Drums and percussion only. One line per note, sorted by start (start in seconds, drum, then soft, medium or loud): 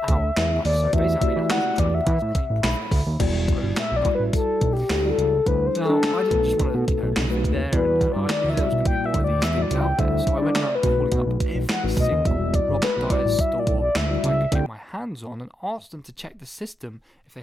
0.08 kick loud
0.08 closed hi-hat medium
0.37 snare loud
0.37 clap medium
0.37 closed hi-hat medium
0.65 open hi-hat medium
0.93 kick loud
0.93 closed hi-hat loud
1.21 kick loud
1.21 closed hi-hat medium
1.50 snare loud
1.50 clap loud
1.50 closed hi-hat medium
1.78 kick medium
1.78 closed hi-hat medium
2.07 kick loud
2.07 closed hi-hat medium
2.35 kick medium
2.35 closed hi-hat medium
2.64 snare loud
2.64 clap medium
2.64 closed hi-hat medium
2.91 kick loud
2.91 open hi-hat medium
3.20 kick loud
3.20 closed hi-hat loud
3.20 crash loud
3.48 kick medium
3.48 closed hi-hat medium
3.76 snare loud
3.76 clap medium
3.76 closed hi-hat medium
4.05 kick loud
4.05 closed hi-hat medium
4.33 kick loud
4.33 closed hi-hat medium
4.61 kick medium
4.61 closed hi-hat medium
4.90 snare loud
4.90 clap medium
4.90 closed hi-hat medium
5.19 closed hi-hat medium
5.46 kick loud
5.46 closed hi-hat loud
5.75 closed hi-hat medium
6.03 snare loud
6.03 clap medium
6.03 closed hi-hat medium
6.31 kick medium
6.31 closed hi-hat medium
6.59 kick loud
6.59 closed hi-hat medium
6.88 kick medium
6.88 closed hi-hat medium
7.16 snare loud
7.16 clap medium
7.16 closed hi-hat medium
7.44 kick loud
7.44 closed hi-hat medium
7.73 kick loud
7.73 closed hi-hat loud
8.01 kick medium
8.01 closed hi-hat medium
8.29 snare loud
8.29 clap loud
8.29 closed hi-hat medium
8.57 kick medium
8.57 closed hi-hat medium
8.85 kick loud
8.85 closed hi-hat medium
9.14 kick medium
9.14 closed hi-hat medium
9.42 snare loud
9.42 clap medium
9.42 closed hi-hat medium
9.71 closed hi-hat medium
9.99 kick loud
9.99 closed hi-hat medium
10.27 kick medium
10.27 closed hi-hat medium
10.55 snare loud
10.55 clap loud
10.55 closed hi-hat medium
10.83 kick medium
10.83 closed hi-hat medium
11.12 kick loud
11.12 closed hi-hat loud
11.40 kick medium
11.40 closed hi-hat medium
11.69 snare loud
11.69 clap medium
11.69 closed hi-hat medium
11.97 kick loud
11.97 closed hi-hat medium
12.25 kick loud
12.25 closed hi-hat medium
12.54 kick medium
12.54 closed hi-hat medium
12.82 snare loud
12.82 clap medium
12.82 closed hi-hat medium
13.10 kick medium
13.10 closed hi-hat medium
13.39 kick loud
13.39 closed hi-hat medium
13.67 kick medium
13.67 closed hi-hat medium
13.95 snare loud
13.95 clap loud
13.95 closed hi-hat medium
14.24 closed hi-hat medium
14.52 kick loud
14.52 closed hi-hat medium